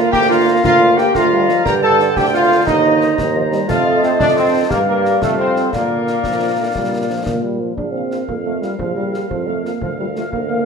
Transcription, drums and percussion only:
0.13 concert bass drum medium
0.13 snare medium
0.64 concert bass drum medium
0.64 snare medium
0.98 snare medium
1.15 concert bass drum medium
1.15 snare medium
1.49 snare medium
1.66 concert bass drum medium
1.66 snare medium
2.00 snare medium
2.16 concert bass drum medium
2.16 snare medium
2.67 concert bass drum medium
2.67 snare medium
3.01 snare soft
3.18 concert bass drum medium
3.18 snare medium
3.52 snare medium
3.69 concert bass drum medium
3.69 snare medium
3.69 crash soft
4.03 snare medium
4.20 concert bass drum medium
4.20 snare medium
4.71 concert bass drum medium
4.71 snare medium
5.05 snare soft
5.22 concert bass drum medium
5.22 snare medium
5.56 snare soft
5.73 concert bass drum medium
5.73 snare medium
6.07 snare soft
6.24 concert bass drum medium
6.24 snare medium
6.75 concert bass drum medium
6.75 snare medium
7.26 concert bass drum medium
7.26 snare medium
7.78 concert bass drum medium
8.11 snare soft
8.28 concert bass drum medium
8.62 snare soft
8.79 concert bass drum medium
9.14 snare soft
9.31 concert bass drum medium
9.65 snare soft
9.81 concert bass drum medium
10.16 snare soft
10.33 concert bass drum medium

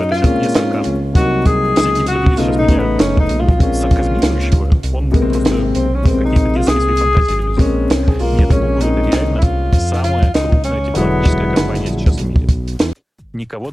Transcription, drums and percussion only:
0.13 snare soft
0.24 kick medium
0.24 closed hi-hat medium
0.43 closed hi-hat medium
0.55 snare loud
0.55 closed hi-hat medium
0.84 closed hi-hat medium
1.15 kick loud
1.15 closed hi-hat medium
1.46 kick medium
1.46 closed hi-hat medium
1.76 snare loud
1.76 closed hi-hat medium
1.95 snare soft
1.95 closed hi-hat medium
2.07 closed hi-hat medium
2.26 kick medium
2.37 closed hi-hat medium
2.69 kick medium
2.69 closed hi-hat medium
2.99 snare loud
2.99 closed hi-hat medium
3.17 kick medium
3.29 closed hi-hat medium
3.49 kick medium
3.60 kick loud
3.60 closed hi-hat medium
3.91 kick medium
3.91 closed hi-hat medium
4.22 snare loud
4.22 closed hi-hat loud
4.41 closed hi-hat medium
4.52 kick loud
4.52 closed hi-hat medium
4.72 kick loud
4.83 closed hi-hat medium
5.14 kick medium
5.14 closed hi-hat medium
5.33 closed hi-hat medium
5.45 snare loud
5.45 closed hi-hat medium
5.75 closed hi-hat medium
6.06 kick loud
6.06 closed hi-hat medium
6.36 kick medium
6.36 closed hi-hat medium
6.67 snare loud
6.67 closed hi-hat medium
6.97 closed hi-hat medium
7.17 kick loud
7.28 closed hi-hat medium
7.59 kick medium
7.59 closed hi-hat medium
7.90 snare loud
7.90 closed hi-hat medium
8.08 kick medium
8.19 open hi-hat medium
8.39 kick medium
8.50 kick loud
8.50 closed hi-hat medium
8.81 closed hi-hat medium
9.12 snare loud
9.12 closed hi-hat medium
9.42 kick medium
9.42 closed hi-hat medium
9.73 kick medium
9.73 closed hi-hat medium
9.93 snare soft
10.04 closed hi-hat medium
10.23 kick medium
10.23 closed hi-hat medium
10.34 snare loud
10.34 closed hi-hat medium
10.52 kick medium
10.64 closed hi-hat medium
10.95 closed hi-hat medium
11.25 kick medium
11.25 closed hi-hat medium
11.56 snare loud
11.56 closed hi-hat medium
11.75 snare soft
11.75 closed hi-hat medium
11.86 closed hi-hat medium
12.06 kick medium
12.06 closed hi-hat medium
12.18 closed hi-hat medium
12.36 kick medium
12.49 kick medium
12.49 closed hi-hat medium
12.68 closed hi-hat medium
12.79 snare loud
12.79 closed hi-hat medium

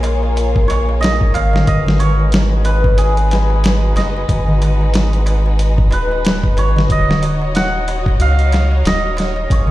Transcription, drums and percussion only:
0.03 closed hi-hat medium
0.03 darbuka tek medium
0.23 darbuka tek soft
0.36 closed hi-hat medium
0.36 darbuka tek soft
0.56 kick medium
0.70 closed hi-hat medium
0.70 darbuka tek medium
0.89 darbuka tek medium
1.03 snare loud
1.03 closed hi-hat medium
1.03 darbuka tek soft
1.21 kick medium
1.34 closed hi-hat medium
1.34 darbuka tek medium
1.53 snare medium
1.53 darbuka tek medium
1.53 darbuka dum medium
1.67 kick loud
1.67 closed hi-hat medium
1.67 darbuka tek soft
1.86 snare medium
1.86 darbuka dum medium
1.99 closed hi-hat medium
1.99 darbuka tek medium
2.20 darbuka tek soft
2.32 snare loud
2.32 closed hi-hat medium
2.32 darbuka tek soft
2.64 closed hi-hat medium
2.64 darbuka tek medium
2.84 kick loud
2.84 darbuka tek medium
2.98 closed hi-hat medium
2.98 darbuka tek soft
3.17 closed hi-hat soft
3.31 snare medium
3.31 closed hi-hat medium
3.31 darbuka tek medium
3.50 darbuka tek medium
3.64 snare loud
3.64 closed hi-hat loud
3.64 darbuka tek soft
3.96 snare soft
3.96 closed hi-hat medium
3.96 darbuka tek medium
4.17 darbuka tek soft
4.29 kick loud
4.29 closed hi-hat medium
4.29 darbuka tek soft
4.48 darbuka dum medium
4.62 closed hi-hat medium
4.62 darbuka tek medium
4.81 darbuka tek soft
4.94 snare loud
4.94 closed hi-hat medium
4.94 darbuka tek soft
5.13 closed hi-hat soft
5.26 closed hi-hat medium
5.26 darbuka tek loud
5.46 darbuka tek medium
5.59 closed hi-hat medium
5.59 darbuka tek soft
5.78 kick loud
5.91 closed hi-hat medium
5.91 darbuka tek medium
6.12 darbuka tek soft
6.25 snare loud
6.25 closed hi-hat medium
6.25 darbuka tek soft
6.44 kick loud
6.57 closed hi-hat medium
6.57 darbuka tek medium
6.76 snare medium
6.76 darbuka tek medium
6.76 darbuka dum medium
6.90 kick loud
6.90 closed hi-hat medium
6.90 darbuka tek soft
7.09 snare medium
7.09 darbuka dum medium
7.22 closed hi-hat medium
7.22 darbuka tek medium
7.42 darbuka tek soft
7.55 snare loud
7.55 closed hi-hat medium
7.55 darbuka tek soft
7.88 closed hi-hat medium
7.88 darbuka tek medium
8.06 kick loud
8.06 darbuka tek medium
8.20 closed hi-hat medium
8.20 darbuka tek soft
8.39 closed hi-hat soft
8.52 snare soft
8.52 closed hi-hat medium
8.52 darbuka tek medium
8.72 darbuka tek medium
8.85 snare loud
8.85 closed hi-hat medium
8.85 darbuka tek soft
9.17 snare soft
9.17 closed hi-hat medium
9.17 darbuka tek medium
9.36 darbuka tek soft
9.50 kick loud
9.50 closed hi-hat medium
9.50 darbuka tek soft
9.67 darbuka dum medium

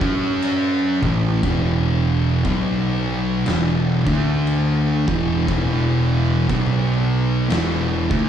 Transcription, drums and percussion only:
0.01 kick loud
0.42 crash medium
1.03 kick loud
1.43 kick loud
1.43 crash medium
2.45 kick loud
2.45 crash medium
3.46 snare loud
3.46 crash medium
4.07 kick loud
4.47 crash medium
5.08 kick loud
5.48 kick loud
5.48 crash medium
6.49 kick loud
6.49 crash medium
7.50 snare loud
7.50 crash medium
8.11 kick loud

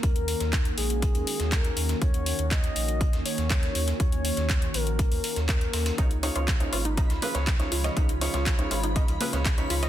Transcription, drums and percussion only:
0.03 kick loud
0.03 closed hi-hat medium
0.16 closed hi-hat soft
0.28 closed hi-hat medium
0.28 open hi-hat loud
0.40 snare soft
0.40 closed hi-hat soft
0.53 kick loud
0.53 snare loud
0.53 clap loud
0.53 closed hi-hat medium
0.65 closed hi-hat soft
0.78 closed hi-hat medium
0.78 open hi-hat loud
0.90 closed hi-hat soft
1.02 kick loud
1.02 closed hi-hat medium
1.15 closed hi-hat soft
1.27 closed hi-hat medium
1.27 open hi-hat loud
1.40 snare soft
1.40 closed hi-hat soft
1.52 kick loud
1.52 snare loud
1.52 clap loud
1.52 closed hi-hat medium
1.64 closed hi-hat soft
1.77 closed hi-hat medium
1.77 open hi-hat loud
1.89 snare medium
1.89 closed hi-hat soft
2.02 kick loud
2.02 closed hi-hat medium
2.14 closed hi-hat soft
2.26 closed hi-hat medium
2.26 open hi-hat loud
2.39 closed hi-hat soft
2.51 kick loud
2.51 snare loud
2.51 clap loud
2.51 closed hi-hat medium
2.64 closed hi-hat soft
2.76 closed hi-hat medium
2.76 open hi-hat loud
2.88 closed hi-hat soft
3.01 kick loud
3.01 closed hi-hat medium
3.13 snare soft
3.13 closed hi-hat soft
3.26 closed hi-hat medium
3.26 open hi-hat loud
3.38 snare soft
3.38 closed hi-hat soft
3.50 kick loud
3.50 snare loud
3.50 clap loud
3.50 closed hi-hat medium
3.63 snare medium
3.63 closed hi-hat soft
3.75 closed hi-hat medium
3.75 open hi-hat loud
3.88 snare medium
3.88 closed hi-hat soft
4.00 kick loud
4.00 closed hi-hat medium
4.12 closed hi-hat soft
4.25 closed hi-hat medium
4.25 open hi-hat loud
4.37 snare soft
4.37 closed hi-hat soft
4.49 kick loud
4.49 snare loud
4.49 clap loud
4.49 closed hi-hat medium
4.62 closed hi-hat soft
4.74 closed hi-hat medium
4.74 open hi-hat loud
4.87 closed hi-hat soft
4.99 kick loud
4.99 closed hi-hat medium
5.12 closed hi-hat soft
5.12 open hi-hat medium
5.24 closed hi-hat medium
5.24 open hi-hat loud
5.36 snare soft
5.36 closed hi-hat soft
5.49 kick loud
5.49 snare loud
5.49 clap loud
5.49 closed hi-hat medium
5.61 closed hi-hat soft
5.73 snare loud
5.73 closed hi-hat medium
5.73 open hi-hat loud
5.86 snare loud
5.86 closed hi-hat soft
5.86 closed hi-hat medium
5.98 kick loud
5.98 closed hi-hat medium
6.11 closed hi-hat soft
6.23 closed hi-hat medium
6.23 open hi-hat loud
6.36 closed hi-hat soft
6.48 kick loud
6.48 snare loud
6.48 clap loud
6.48 closed hi-hat medium
6.60 closed hi-hat soft
6.73 closed hi-hat medium
6.73 open hi-hat loud
6.85 closed hi-hat soft
6.97 kick loud
6.97 closed hi-hat medium
7.10 snare soft
7.10 closed hi-hat soft
7.22 closed hi-hat medium
7.22 open hi-hat loud
7.35 snare soft
7.35 closed hi-hat soft
7.47 kick loud
7.47 snare loud
7.47 clap loud
7.47 closed hi-hat medium
7.60 snare medium
7.60 closed hi-hat soft
7.72 closed hi-hat medium
7.72 open hi-hat loud
7.84 snare medium
7.84 closed hi-hat soft
7.97 kick loud
7.97 closed hi-hat medium
8.09 closed hi-hat soft
8.21 closed hi-hat medium
8.21 open hi-hat loud
8.34 snare soft
8.34 closed hi-hat soft
8.46 kick loud
8.46 snare loud
8.46 clap loud
8.46 closed hi-hat medium
8.59 closed hi-hat soft
8.71 closed hi-hat medium
8.71 open hi-hat loud
8.84 closed hi-hat soft
8.96 kick loud
8.96 closed hi-hat medium
9.08 closed hi-hat soft
9.21 closed hi-hat medium
9.21 open hi-hat loud
9.33 snare soft
9.33 closed hi-hat soft
9.45 kick loud
9.45 snare loud
9.45 clap loud
9.45 closed hi-hat medium
9.58 closed hi-hat soft
9.70 closed hi-hat medium
9.70 open hi-hat loud
9.83 snare medium
9.83 closed hi-hat soft

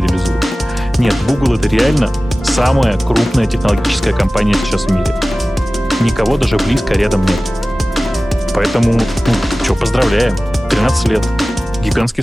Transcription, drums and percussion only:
0.08 kick loud
0.08 closed hi-hat medium
0.18 shaker soft
0.25 closed hi-hat loud
0.25 high bongo medium
0.25 shaker medium
0.43 snare loud
0.43 closed hi-hat medium
0.52 high bongo medium
0.60 kick medium
0.60 closed hi-hat loud
0.60 shaker medium
0.69 shaker soft
0.77 closed hi-hat medium
0.94 kick loud
0.94 closed hi-hat medium
0.94 shaker medium
1.05 high bongo medium
1.11 snare loud
1.11 closed hi-hat medium
1.21 kick medium
1.28 open hi-hat medium
1.28 high bongo medium
1.28 shaker medium
1.46 kick loud
1.46 closed hi-hat medium
1.55 shaker soft
1.63 closed hi-hat loud
1.63 high bongo medium
1.63 shaker medium
1.80 snare loud
1.80 closed hi-hat medium
1.88 high bongo medium
1.97 closed hi-hat medium
1.97 shaker medium
2.06 shaker soft
2.14 closed hi-hat medium
2.31 kick loud
2.31 closed hi-hat medium
2.31 shaker medium
2.48 snare loud
2.48 closed hi-hat medium
2.57 high bongo medium
2.66 open hi-hat medium
2.66 shaker medium
2.83 kick loud
2.83 closed hi-hat medium
2.92 shaker soft
3.00 closed hi-hat medium
3.00 high bongo medium
3.00 shaker medium
3.17 snare loud
3.17 closed hi-hat medium
3.26 high bongo medium
3.34 kick medium
3.34 closed hi-hat medium
3.34 shaker medium
3.43 shaker soft
3.51 closed hi-hat medium
3.61 shaker soft
3.68 kick loud
3.68 closed hi-hat medium
3.68 shaker medium
3.78 high bongo medium
3.86 snare loud
3.86 closed hi-hat medium
3.95 kick medium
4.03 open hi-hat medium
4.03 high bongo loud
4.03 shaker medium
4.20 kick loud
4.20 closed hi-hat medium
4.29 shaker soft
4.37 closed hi-hat medium
4.37 high bongo medium
4.37 shaker medium
4.54 snare loud
4.54 closed hi-hat medium
4.62 high bongo medium
4.71 closed hi-hat medium
4.71 shaker medium
4.81 shaker soft
4.89 closed hi-hat medium
5.06 kick loud
5.06 closed hi-hat medium
5.06 shaker medium
5.23 snare loud
5.23 closed hi-hat medium
5.31 high bongo medium
5.40 open hi-hat medium
5.40 shaker medium
5.57 kick loud
5.57 closed hi-hat medium
5.66 shaker soft
5.74 closed hi-hat medium
5.74 high bongo medium
5.74 shaker medium
5.91 snare loud
5.91 closed hi-hat medium
6.01 high bongo medium
6.08 kick medium
6.08 closed hi-hat medium
6.08 shaker medium
6.18 shaker soft
6.26 closed hi-hat medium
6.43 kick loud
6.43 closed hi-hat medium
6.43 shaker medium
6.51 high bongo medium
6.60 snare loud
6.60 closed hi-hat medium
6.69 kick medium
6.77 open hi-hat medium
6.77 high bongo medium
6.77 shaker medium
6.94 kick loud
6.94 closed hi-hat medium
7.04 shaker soft
7.11 closed hi-hat medium
7.11 high bongo medium
7.11 shaker medium
7.29 snare loud
7.29 closed hi-hat medium
7.38 high bongo medium
7.46 closed hi-hat medium
7.46 shaker medium
7.55 shaker soft
7.63 closed hi-hat medium
7.80 kick loud
7.80 closed hi-hat medium
7.80 shaker medium
7.97 snare loud
7.97 closed hi-hat medium
8.06 high bongo medium
8.14 open hi-hat medium
8.14 shaker medium
8.31 kick loud
8.31 closed hi-hat medium
8.41 shaker soft
8.48 closed hi-hat medium
8.48 high bongo medium
8.48 shaker medium
8.66 snare loud
8.66 closed hi-hat medium
8.74 high bongo medium
8.83 kick medium
8.83 closed hi-hat loud
8.83 shaker medium
8.92 shaker soft
9.00 snare medium
9.00 closed hi-hat medium
9.09 snare medium
9.09 shaker soft
9.17 kick loud
9.17 closed hi-hat medium
9.17 shaker medium
9.26 snare medium
9.26 high bongo medium
9.34 snare medium
9.34 closed hi-hat medium
9.43 kick medium
9.43 snare medium
9.52 snare loud
9.52 open hi-hat medium
9.52 high bongo medium
9.52 shaker medium
9.61 snare medium
9.69 kick loud
9.69 closed hi-hat medium
9.78 shaker soft
9.85 closed hi-hat loud
9.85 high bongo medium
9.85 shaker medium
10.03 snare loud
10.03 closed hi-hat medium
10.11 high bongo medium
10.20 closed hi-hat medium
10.20 shaker medium
10.29 shaker soft
10.37 closed hi-hat medium
10.54 kick loud
10.54 closed hi-hat medium
10.54 shaker medium
10.72 snare loud
10.72 closed hi-hat medium
10.81 high bongo medium
10.89 open hi-hat medium
10.89 shaker medium
11.06 kick loud
11.06 closed hi-hat medium
11.15 shaker soft
11.23 closed hi-hat loud
11.23 high bongo medium
11.23 shaker medium
11.40 snare loud
11.40 closed hi-hat medium
11.49 high bongo medium
11.57 kick medium
11.57 closed hi-hat loud
11.57 shaker medium
11.67 shaker soft
11.74 closed hi-hat medium
11.91 kick loud
11.91 closed hi-hat loud
11.91 shaker medium

